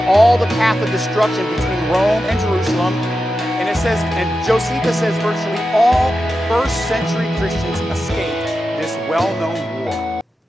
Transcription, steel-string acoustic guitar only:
Already playing: B3 D#4 F#4
0.13 F#3 B3 D#4 F#4
0.48 B2 F#3 B3 D#4 F#4
0.85 F#3 B3 D#4 F#4
1.21 B3 D#4 F#4
1.56 B2 F#3 B3 D#4 F#4
1.92 B3 D#4 F#4
2.29 F#3 B3 D#4 F#4
2.66 B2 F#3 B3 D#4 F#4
3.02 F#3 B3 D#4 F#4
3.38 B3 D#4 F#4
3.74 E2 B2 E3 G#3 B3 G#4
4.10 E3 G#3 B3 G#4
4.47 E3 G#3 B3 G#4
4.83 E2 B2 E3 G#3 B3 G#4
5.20 E3 G#3 B3 G#4
5.55 E3 G#3 B3 G#4
5.92 E2 B2 E3 G#3 B3 G#4
6.29 E3 G#3 B3 G#4
6.64 E3 G#3 B3 G#4
7.00 E2 B2 E3 G#3 B3 G#4
7.37 E3 G#3 B3 G#4
7.72 E3 G#3 B3 G#4
8.08 A2 E3 B3 C#4 E4
8.81 E3 B3 C#4 E4
9.16 A2 E3 B3 C#4 E4
9.90 B3 C#4 E4

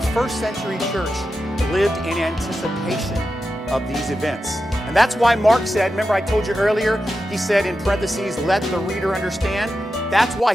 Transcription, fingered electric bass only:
0.04 D2
0.31 D2
0.57 C3
0.97 C2
1.36 D2
1.59 E2
1.99 E2
2.38 G2
2.64 D3
3.02 C2
3.16 B1
3.41 A1
3.66 B1
4.07 F#2
4.46 D#2
4.72 B1
4.99 B2
5.24 D#2
5.63 F#2
5.75 F#2
6.29 B1
6.54 A1
6.82 B1
7.20 F#2
7.59 D#2
7.86 B1
8.11 B2
8.37 D#2
8.76 F#2
8.89 D#2
9.41 E2
9.68 D2
9.95 E2
10.32 B1

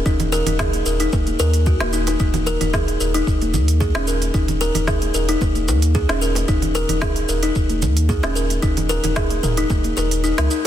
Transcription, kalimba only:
0.06 D#4
0.32 A#4
0.47 D#4
0.59 G#4
0.86 A#4
1.00 D#4
1.40 A#4
1.66 F#4
1.81 A#3
1.93 D#4
2.07 D#4
2.20 D#4
2.47 A#4
2.61 D#4
2.74 G#4
3.00 A#4
3.14 D#4
3.81 G#4
3.95 C#4
4.08 A#4
4.34 D#4
4.61 A#4
4.75 D#4
4.88 G#4
5.14 A#4
5.29 D#4
5.95 G#4
6.09 C#4
6.22 A#4
6.48 D#4
6.75 A#4
6.90 D#4
7.02 G#4
7.29 A#4
7.43 D#4
8.09 G#4
8.23 C#4
8.36 A#4
8.62 D#4
8.89 A#4
9.04 D#4
9.16 G#4
9.43 A#4
9.58 D#4
9.97 A#4
10.24 D#4
10.38 A#4
10.51 D#4

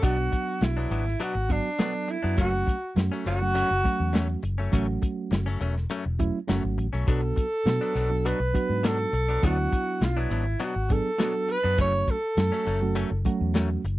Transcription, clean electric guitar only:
0.02 B2 F#3 B3 D4
0.18 muted clean electric guitar stroke
0.32 muted clean electric guitar stroke
0.61 muted clean electric guitar stroke
0.77 F#3 B3 D4
0.90 B2 F#3 B3 D4
1.06 muted clean electric guitar stroke
1.20 B2 F#3 B3 D4
1.35 muted clean electric guitar stroke
1.49 muted clean electric guitar stroke
1.79 B2 F#3 B3 D4
1.94 muted clean electric guitar stroke
2.08 muted clean electric guitar stroke
2.23 F#3 B3 D4
2.37 F#2 F#3 A3 C#4
2.52 muted clean electric guitar stroke
2.67 muted clean electric guitar stroke
2.96 muted clean electric guitar stroke
3.12 F#3 A3 C#4
3.25 F#2 F#3 A3 C#4
3.41 muted clean electric guitar stroke
3.55 F#2 F#3 A3 C#4
3.70 muted clean electric guitar stroke
3.84 muted clean electric guitar stroke
4.13 F#2 F#3 A3 C#4
4.29 muted clean electric guitar stroke
4.43 muted clean electric guitar stroke
4.58 F#3 A3 C#4
4.72 F#2 F#3 A3 C#4
4.88 muted clean electric guitar stroke
5.02 muted clean electric guitar stroke
5.31 muted clean electric guitar stroke
5.46 F#3 A3 C#4
5.60 F#2 F#3 A3 C#4
5.76 muted clean electric guitar stroke
5.90 F#2 F#3 A3 C#4
6.19 muted clean electric guitar stroke
6.48 F#2 F#3 A3 C#4
6.64 muted clean electric guitar stroke
6.78 muted clean electric guitar stroke
6.93 F#3 A3 C#4
7.07 B2 F#3 B3 D4
7.22 muted clean electric guitar stroke
7.36 muted clean electric guitar stroke
7.66 muted clean electric guitar stroke
7.81 F#3 B3 D4
7.95 B2 F#3 B3 D4
8.11 muted clean electric guitar stroke
8.25 B2 F#3 B3 D4
8.41 muted clean electric guitar stroke
8.55 muted clean electric guitar stroke
8.83 B2 F#3 B3 D4
8.99 muted clean electric guitar stroke
9.13 muted clean electric guitar stroke
9.29 F#3 B3 D4
9.43 B2 F#3 B3 D4
9.58 muted clean electric guitar stroke
9.72 muted clean electric guitar stroke
10.01 muted clean electric guitar stroke
10.17 F#3 B3 D4
10.30 B2 F#3 B3 D4
10.46 muted clean electric guitar stroke
10.60 B2 F#3 B3 D4
10.75 muted clean electric guitar stroke
10.89 muted clean electric guitar stroke
11.18 B2 F#3 B3 D4
11.34 muted clean electric guitar stroke
11.49 muted clean electric guitar stroke
11.63 F#3 B3 D4
11.78 F#2 F#3 A3 C#4
11.94 muted clean electric guitar stroke
12.08 muted clean electric guitar stroke
12.37 muted clean electric guitar stroke
12.52 F#3 A3 C#4
12.66 F#2 F#3 A3 C#4
12.81 muted clean electric guitar stroke
12.95 F#2 F#3 A3 C#4
13.11 muted clean electric guitar stroke
13.25 muted clean electric guitar stroke
13.54 F#2 F#3 A3 C#4
13.85 muted clean electric guitar stroke

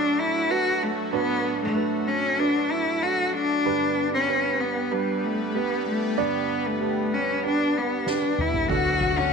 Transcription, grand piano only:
Already playing: A2 D4 F#4 A4
0.50 D4 F#4 B4
1.13 A2 D4 F#4 B4
1.75 D4 F#4 B4
2.38 D4 F#4 B4
3.02 D4 F#4 A4
3.65 G2 D3 D4 G4 B4
4.28 B3 G4 B4
4.91 D4 G4 B4
5.55 D4 G4 B4
6.18 G2 D3 D4 G4 D5
6.81 D4 G4 B4
7.43 D4 G4 B4
8.06 D4 G4 B4
8.70 A2 D4 F#4 A4

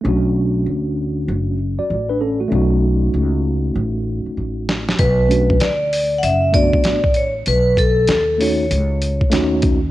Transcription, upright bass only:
0.05 B1
0.66 D2
1.28 F#1
1.79 muted upright bass stroke
1.90 A1
2.52 B1
3.14 C#2
3.76 A1
4.26 muted upright bass stroke
4.37 A1
4.99 B1
5.61 D2
6.23 F#1
6.74 muted upright bass stroke
6.85 A1
7.47 B1
8.09 D#2
8.71 C#2
9.21 muted upright bass stroke
9.32 D#2

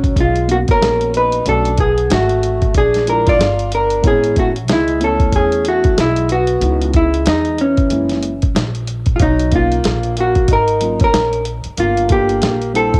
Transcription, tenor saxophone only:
Already playing: F#3
0.18 G#3
0.51 A#3
0.71 C#4
1.16 D#4
1.48 D4
1.80 B3
2.13 A3
2.77 D4
3.09 D4
3.28 F4
3.73 D4
4.06 C#4
4.38 A3
4.70 G#3
5.03 C#4
5.36 C#4
5.68 A3
6.00 G#3
6.32 B3
6.96 G#3
7.29 G#3
7.61 E3
9.15 G#3
9.20 F#3
9.53 A#3
10.17 A#3
10.50 D#4
11.01 C#4
11.78 A#3
12.09 A#3
12.74 C4

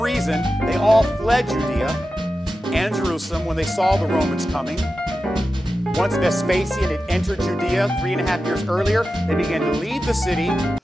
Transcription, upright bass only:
Already playing: D#2
0.14 A#1
0.42 G1
0.71 G#1
1.01 A#1
1.10 G#1
1.20 F1
1.29 C2
1.58 D2
1.88 D#2
2.06 muted upright bass stroke
2.17 F2
2.46 G#2
2.75 A#2
3.04 G2
3.32 D#2
3.61 G#2
3.91 G2
4.20 F2
4.48 E2
4.78 D#2
4.95 muted upright bass stroke
5.07 C#2
5.36 C2
5.64 A#1
5.94 G#1
6.22 A#1
6.52 C2
6.80 D2
7.10 F2
7.27 muted upright bass stroke
7.38 G2
7.68 B2
7.98 C3
8.26 A#2
8.55 G#2
8.85 G2
9.02 muted upright bass stroke
9.14 F2
9.42 D#2
9.71 D2
10.01 C2
10.30 A#1
10.58 G#1

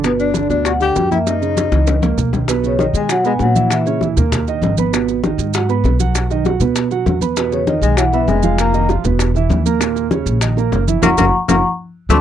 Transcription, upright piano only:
0.03 B2 B3
0.34 D3 D4
0.49 B2 B3
0.80 D3 D4
0.95 F#3 F#4
1.10 A#3 A#4
1.41 C#3 C#4
1.72 E3 D#4
2.03 A#3 A#4
2.32 D#3 D#4
2.48 B2 B3 B4
2.79 D#3 D#4 D#5
3.09 F#3 F#4 F#5
3.24 B3 B4 B5
3.55 E3 E4 E5
3.86 C#3 C#4 C#5
4.01 E3 E4 E5
4.17 A#2 A#3 A#4
4.48 D#3 D#4 D#5
4.78 B3 B4 B5
4.93 B2 B3 B4
5.24 D#3 D#4 D#5
5.54 F#3 F#4 F#5
5.69 B3 B4 B5
6.00 F#3 F#4 F#5
6.30 D#3 D#4 D#5
6.46 F#3 F#4 F#5
6.61 B2 B3 B4
6.91 F#3 F#4 F#5
7.21 B3 B4 B5
7.37 B2 B3 B4
7.67 D#3 D#4 D#5
7.98 E3 E4 E5
8.13 B3 B4 B5
8.44 F3 F4 F5
8.73 D#3 D#4 D#5
8.90 F3 F4 F5
9.05 B2 B3 B4
9.36 E3 E4 E5
9.66 A#3 A#4 A#5
9.80 A#2 A#3 A#4
10.11 C#3 C#4 C#5
10.42 D#3 D#4 D#5
10.57 A#3 A#4 A#5
10.88 E3 E4 E5
11.02 C#4 E4 F#4
11.17 C#4 E4 F#4
11.49 C#4 E4 F#4
12.09 C4 D4 F#4

